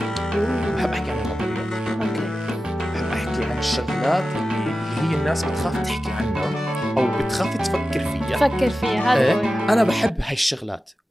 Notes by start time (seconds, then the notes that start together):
Already playing: A2
0.00 G3 G4 A4, high bongo, high conga, high timbale, low timbale, short guiro, claves
0.15 E2 G3 G4 A4, high bongo, high conga, high timbale, short guiro
0.32 E3, high bongo, high conga, high timbale, long guiro, claves
0.47 E2 G3 G4 A4, high conga
0.62 D2 E3, high bongo, low bongo, high conga, high timbale, low timbale, short guiro
0.78 F#3 F#4 F#5, high bongo, high conga, short guiro
0.94 D3, high bongo, high conga, high timbale, long guiro, claves
1.09 A3 A4 C#5, high bongo, high conga, high timbale
1.25 D3, high bongo, high conga, low timbale, short guiro
1.39 A2 F#3 F#4 F#5, high bongo, high conga, low conga, high timbale, short guiro, claves
1.56 F#3, high bongo, high conga, low conga, high timbale, long guiro
1.71 F#3 A3 A4 C#5
1.86 A2 F#3, high bongo, low bongo, high conga, high timbale, low timbale, short guiro
2.01 D3 G3 G4 A4, high bongo, high conga, high timbale, short guiro, claves
2.16 E3 E4 E5, high bongo, high conga, long guiro
2.34 high bongo, high conga
2.48 G3 G4 A4, high bongo, high conga, high timbale, low timbale, short guiro, claves
2.64 E2 G3 G4 A4, high bongo, high timbale, short guiro
2.79 F#3, high bongo, high conga, high timbale, long guiro, claves
2.94 E2 E3 G3 G4 A4, high conga
3.10 D2, high bongo, low bongo, high conga, high timbale, low timbale, short guiro
3.26 F#3 F#4 F#5, high bongo, high conga, short guiro
3.41 D3, high bongo, high conga, high timbale, long guiro, claves
3.57 A3 A4 C#5, high bongo, high conga, high timbale
3.72 D3, high bongo, high conga, low timbale, short guiro
3.88 D3 F#3 F#4 F#5, high bongo, high conga, low conga, high timbale, short guiro, claves
4.04 high bongo, high conga, high timbale, long guiro
4.19 A3 A4 C#5, high conga
4.34 A2 A3, high bongo, low bongo, high conga, high timbale, low timbale, short guiro
4.50 G3 G4 A4, high bongo, high conga, high timbale, short guiro, claves
4.66 E3 G3 E4 E5, high bongo, long guiro
4.81 high conga
4.96 G3 G4 A4, low bongo, high conga, high timbale, short guiro, claves
5.12 E2 G3 G4 A4, low bongo, short guiro
5.27 E3, low bongo, high conga, long guiro, claves
5.43 E2 G3 G4 A4, low bongo, high conga, low timbale
5.58 D2 C#3, low bongo, high conga, low timbale, short guiro
5.74 C#3 F#3 F#4 F#5, low bongo, high conga, low timbale, short guiro
5.90 cowbell, high conga, low agogo, long guiro, claves
6.05 F#3 F#4 F#5, high conga, low agogo
6.20 A3 A4 C#5, cowbell, high conga, short guiro
6.35 D3 F#3 C#4 F#4 A4 F#5, high conga, low conga, low agogo, short guiro, claves
6.51 F#4 D5, cowbell, high conga, low conga, long guiro
6.66 A3 A4 C#5, high conga, low agogo
6.73 E4 C#5
6.82 A2, cowbell, high conga, low timbale, low agogo, short guiro
6.97 G3 C#4 G4 A4 G5, cowbell, high conga, low agogo, short guiro, claves
7.13 G3 G4 G5, cowbell, high conga, low agogo, long guiro
7.28 high conga
7.44 C#4 C#5 E5, cowbell, high conga, low agogo, short guiro, claves
7.59 E2 G3 G4 G5, cowbell, high conga, short guiro
7.74 C#4 C#5 E5, cowbell, high conga, low agogo, long guiro, claves
7.90 E2 C#4 C#5 E5, high conga
8.05 D2, cowbell, high conga, low timbale, low agogo, short guiro
8.20 A3 A4 C#5, high conga, short guiro
8.36 cowbell, high conga, low agogo, long guiro, claves
8.51 F#3 F#4 F#5, high conga, low agogo
8.67 A3 A4 C#5, cowbell, high conga, short guiro
8.82 A2 F#3 C#4 F#4 A4 F#5, high conga, low conga, low agogo, short guiro, claves
8.98 F#4 D5, cowbell, high conga, low conga, long guiro
9.13 A3 A4 C#5, high conga, low agogo
9.19 E4 C#5
9.28 A2, cowbell, high conga, low timbale, low agogo, short guiro
9.43 G3 C#4 G4 A4 G5, cowbell, high conga, low agogo, short guiro, claves
9.59 G3 G4 G5, cowbell, high conga, low agogo, long guiro
9.74 high conga
9.89 C#4 C#5 E5, cowbell, high conga, low agogo, short guiro, claves
10.05 E2 G3 G4 G5, cowbell, high conga, short guiro